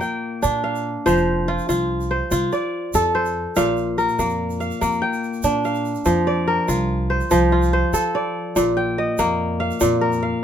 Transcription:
Already playing: A#2 A#3 A#4 F5
0.01 G5, shaker
0.42 A#2 D4, shaker
0.64 F5
0.75 shaker
1.06 F1 F3 C5, shaker
1.17 shaker
1.48 F4
1.58 shaker
1.69 C2 F4, shaker
2.01 shaker
2.11 C5
2.31 C2 F4, shaker
2.52 D5, shaker
2.94 F2 A4, shaker
3.15 C5
3.25 shaker
3.56 A#1 A#2 F5, shaker
3.77 shaker
3.98 A#4, shaker
4.09 shaker
4.19 F2 A#3, shaker
4.29 shaker
4.50 shaker
4.60 F5, shaker
4.71 shaker
4.81 F2 A#3, shaker
5.02 G5
5.13 shaker
5.23 shaker
5.33 shaker
5.43 A#2 D4, shaker
5.64 F5, shaker
5.75 shaker
5.85 shaker
5.95 shaker
6.05 F2 F3, shaker
6.27 D5
6.47 A#4
6.68 C2 F4, shaker
7.10 C5
7.20 shaker
7.31 C2 F3, shaker
7.52 F4
7.62 shaker
7.73 C5
7.93 F3 A4, shaker
8.15 D5
8.56 A#1 A#2, shaker
8.77 G5
8.98 D#5
9.18 F2 A#3, shaker
9.60 F5
9.71 shaker
9.80 F2 A#2, shaker
10.01 A#4
10.12 shaker
10.23 F5

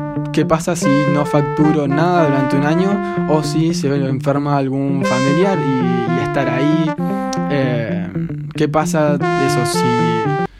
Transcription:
Already playing: D4
0.16 D3
0.43 F3
0.69 F3
0.82 G3 C5
1.08 F3
1.24 A4
1.34 D3
1.60 F3 G4
1.86 E3
1.90 F4
1.99 D3
2.17 D4
2.26 D3
2.52 F3
2.69 E4
2.79 F3 F4
2.92 G3
3.17 F3
3.44 D3
3.70 F3
3.96 E3
4.09 D3
4.36 D3
4.89 F3
5.01 G3 C5
5.28 F3
5.43 A4
5.54 D3
5.81 F3 G4
6.07 E3 F4
6.20 D3
6.34 E4
6.46 D3
6.72 F3
6.87 D4
6.98 F3 C4
7.10 G3
7.37 F3
7.63 D3
7.89 F3
8.15 E3
8.29 D3
8.55 D3
8.82 F3
9.08 F3
9.20 E3 F4
9.47 D3
9.74 F3 A4
9.99 E3
10.25 D3 G4
10.39 F3

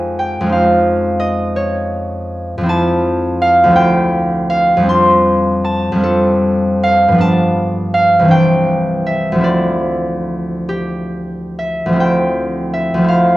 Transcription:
Already playing: F2 G#3 A#3 C4 D#4 F4 G4 A#4 C5 G5 G#5 A#5
0.19 G5
0.41 F2 G#3
0.46 C#4 D#4
0.53 F5
1.20 D#5
1.56 C#5
2.58 F2 F3
2.63 C4 E4
2.69 A5
3.42 F5
3.64 D2 F3
3.70 C4 E4
3.76 G5
4.50 F5
4.76 F2 G3
4.83 C4 D4
4.89 C6
5.64 A5
5.92 F2 G3
5.98 C4 D4
6.03 A4
6.84 F5
7.08 G2 F3
7.15 B3 D4
7.21 A5
7.94 F5
8.19 C2 E3
8.24 C4 D4
8.31 G5
9.06 E5
9.32 D2 F3
9.38 C4 E4
9.44 D5
10.69 G4
11.59 E5
11.86 D2 F3
11.92 C4 E4
12.00 G5
12.73 E5
12.94 D2 F3
13.01 C4 E4
13.08 F5

